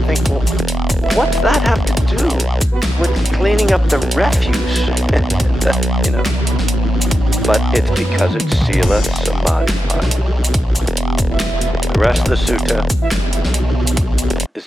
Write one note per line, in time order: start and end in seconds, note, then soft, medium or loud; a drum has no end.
0.00 0.57 B1 loud
0.00 1.93 E3 medium
0.00 8.79 B3 medium
0.00 1.93 G4 loud
0.16 closed hi-hat medium
0.16 shaker medium
0.26 kick loud
0.26 closed hi-hat medium
0.47 closed hi-hat soft
0.47 shaker medium
0.59 1.00 E1 loud
0.59 closed hi-hat soft
0.68 closed hi-hat medium
0.90 kick medium
0.90 closed hi-hat medium
0.90 shaker medium
1.02 1.43 E1 medium
1.02 1.30 E4 medium
1.02 1.30 B4 medium
1.02 1.30 E5 loud
1.11 snare loud
1.11 clap medium
1.11 closed hi-hat medium
1.33 1.39 E4 medium
1.33 1.39 B4 medium
1.33 1.39 E5 medium
1.33 closed hi-hat medium
1.45 1.53 E1 loud
1.54 1.96 G1 loud
1.54 closed hi-hat medium
1.66 kick loud
1.76 kick medium
1.87 closed hi-hat medium
1.97 2.17 B1 medium
1.97 8.79 F#3 medium
1.97 8.79 D#4 loud
1.97 kick loud
1.97 closed hi-hat medium
2.18 2.60 B1 loud
2.18 closed hi-hat medium
2.18 shaker medium
2.30 closed hi-hat soft
2.40 closed hi-hat medium
2.61 kick medium
2.61 closed hi-hat medium
2.61 shaker medium
2.73 2.78 B3 loud
2.73 2.78 F#4 medium
2.73 2.78 B4 loud
2.83 3.14 C2 loud
2.83 snare loud
2.83 clap medium
2.83 closed hi-hat medium
3.04 3.14 B3 medium
3.04 3.14 F#4 medium
3.04 3.14 B4 medium
3.04 closed hi-hat medium
3.16 4.00 A1 loud
3.16 snare soft
3.26 closed hi-hat medium
3.59 closed hi-hat medium
3.59 shaker medium
3.68 kick loud
3.68 closed hi-hat medium
3.90 closed hi-hat medium
3.90 shaker medium
4.02 4.43 B1 loud
4.02 closed hi-hat soft
4.11 closed hi-hat medium
4.33 kick medium
4.33 closed hi-hat medium
4.33 shaker medium
4.45 4.64 B1 loud
4.45 4.73 B3 medium
4.45 4.73 F#4 medium
4.45 4.73 B4 loud
4.54 snare loud
4.54 clap medium
4.54 closed hi-hat medium
4.66 4.86 B1 loud
4.76 4.82 B3 medium
4.76 4.82 F#4 medium
4.76 4.82 B4 loud
4.76 closed hi-hat medium
4.87 5.07 B1 medium
4.97 closed hi-hat medium
5.09 5.28 B1 loud
5.09 kick loud
5.18 kick medium
5.30 5.38 F#2 loud
5.30 closed hi-hat medium
5.40 5.60 B1 medium
5.40 kick loud
5.40 closed hi-hat medium
5.61 6.03 B1 loud
5.61 closed hi-hat medium
5.61 shaker medium
5.73 closed hi-hat soft
5.83 closed hi-hat medium
6.04 kick medium
6.04 closed hi-hat medium
6.04 shaker medium
6.16 6.21 B3 loud
6.16 6.21 F#4 loud
6.16 6.21 B4 loud
6.26 6.57 C2 loud
6.26 snare loud
6.26 clap medium
6.26 closed hi-hat medium
6.47 6.56 B3 medium
6.47 6.56 F#4 medium
6.47 6.56 B4 medium
6.47 closed hi-hat medium
6.59 7.43 A1 loud
6.59 snare soft
6.68 closed hi-hat medium
7.02 closed hi-hat medium
7.02 shaker medium
7.11 kick loud
7.11 closed hi-hat medium
7.33 closed hi-hat medium
7.33 shaker medium
7.44 7.86 B1 loud
7.44 closed hi-hat soft
7.54 closed hi-hat medium
7.76 kick medium
7.76 closed hi-hat medium
7.76 shaker medium
7.87 8.28 F#2 loud
7.87 8.16 B3 medium
7.87 8.16 F#4 medium
7.87 8.16 B4 loud
7.97 snare loud
7.97 clap medium
7.97 closed hi-hat medium
7.97 high tom medium
8.09 high tom medium
8.19 closed hi-hat medium
8.30 mid tom medium
8.40 closed hi-hat medium
8.40 mid tom medium
8.52 8.81 B1 loud
8.52 kick loud
8.52 closed hi-hat soft
8.52 mid tom medium
8.61 kick medium
8.61 mid tom loud
8.73 closed hi-hat medium
8.73 mid tom medium
8.83 9.03 E1 loud
8.83 14.46 E3 medium
8.83 14.46 B3 medium
8.83 14.46 G4 loud
8.83 kick loud
8.83 closed hi-hat medium
8.83 crash medium
9.04 9.45 E1 loud
9.04 closed hi-hat medium
9.04 shaker medium
9.16 closed hi-hat soft
9.26 closed hi-hat medium
9.47 kick medium
9.47 closed hi-hat medium
9.47 shaker medium
9.59 9.64 E4 loud
9.59 9.64 B4 medium
9.59 9.64 E5 loud
9.68 10.00 F#1 medium
9.68 snare loud
9.68 clap medium
9.68 closed hi-hat medium
9.90 9.99 E4 medium
9.90 9.99 B4 medium
9.90 9.99 E5 medium
9.90 closed hi-hat medium
10.02 10.86 B1 loud
10.02 snare soft
10.11 closed hi-hat medium
10.45 closed hi-hat medium
10.45 shaker medium
10.54 kick loud
10.54 closed hi-hat medium
10.76 closed hi-hat medium
10.76 shaker medium
10.87 11.28 E1 loud
10.87 closed hi-hat soft
10.97 closed hi-hat medium
11.18 kick medium
11.18 closed hi-hat medium
11.18 shaker medium
11.30 11.50 E1 loud
11.30 11.59 E4 medium
11.30 11.59 B4 medium
11.30 11.59 E5 loud
11.40 snare loud
11.40 clap medium
11.40 closed hi-hat medium
11.52 11.71 E1 loud
11.61 11.67 E4 medium
11.61 11.67 B4 medium
11.61 11.67 E5 loud
11.61 closed hi-hat medium
11.73 11.93 E1 loud
11.83 closed hi-hat medium
11.95 12.14 E1 loud
11.95 kick loud
12.04 kick medium
12.16 12.24 B1 loud
12.16 closed hi-hat medium
12.26 12.46 E1 loud
12.26 kick loud
12.26 closed hi-hat medium
12.47 12.88 E1 loud
12.47 closed hi-hat soft
12.47 shaker soft
12.59 closed hi-hat soft
12.69 closed hi-hat medium
12.90 kick medium
12.90 closed hi-hat medium
12.90 shaker medium
13.02 13.07 E4 loud
13.02 13.07 B4 loud
13.02 13.07 E5 loud
13.11 13.43 F#1 loud
13.11 snare loud
13.11 clap medium
13.11 closed hi-hat medium
13.33 13.42 E4 medium
13.33 13.42 B4 medium
13.33 13.42 E5 medium
13.33 closed hi-hat medium
13.44 14.28 B1 medium
13.44 snare soft
13.54 closed hi-hat medium
13.87 closed hi-hat medium
13.87 shaker medium
13.97 kick loud
13.97 closed hi-hat medium
14.18 closed hi-hat medium
14.18 shaker medium
14.30 14.46 E1 loud
14.30 closed hi-hat soft
14.40 closed hi-hat medium